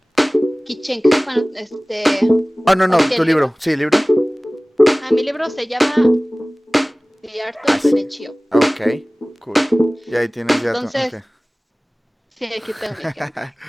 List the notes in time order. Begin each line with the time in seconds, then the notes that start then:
0.18 snare
0.34 D4 F#4 G4 A4
0.42 D4 F#4 G4 B4
1.04 D4 F#4 G4 A4
1.12 snare
1.36 B3 E4 G#4 A4
2.06 snare
2.21 B3 E4 G#4 A4
2.29 B3 E4 G#4 A4
3.00 snare
3.93 snare
4.09 D4 F#4 G4 A4
4.17 D4 F#4 G4 B4
4.79 D4 F#4 G4 A4
4.87 snare
5.11 B3 E4 G#4 A4
5.81 snare
5.96 B3 E4 G#4 A4
6.04 B3 E4 G#4 A4
6.75 snare
7.68 snare
7.84 D4 F#4 G4 A4
7.92 D4 F#4 G4 B4
8.54 D4 F#4 G4 A4
8.62 snare
8.86 B3 E4 G#4 A4
9.56 snare
9.71 B3 E4 G#4 A4
9.79 B3 E4 G#4 A4
10.50 snare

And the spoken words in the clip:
Kichink. Bueno, este. Oh, no, no, tu libro. Sí, libro. Ah, mi libro se llama The Art of ah, Ok, cool. Y ahí tienes ya tu... Sí, aquí tengo